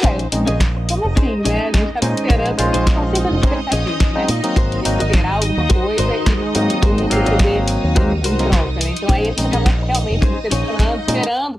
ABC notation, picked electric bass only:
X:1
M:4/4
L:1/16
Q:"Swing 16ths" 1/4=106
K:Bbm
V:1 name="Picked electric bass" clef=bass
B,,, z B,,, B,,,4 F,,, z2 B,,, z3 B,, z | B,,, z B,,, B,,,4 F,,, z2 B,,, z3 B,, z | A,,, z A,,, A,,,4 E,, z2 A,,, z3 A,, z | A,,, z A,,, A,,,4 E,,3 C,,4- C,, z |
B,,, z B,,, B,,,4 F,,, z2 B,,, z3 B,, z |]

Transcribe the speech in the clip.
ué, mas como assim, né? A gente estava esperando. São sempre as expectativas, né? A gente esperar alguma coisa e não, e não receber em, em, troca, né? Então aí a gente acaba realmente se decepcionando, esperando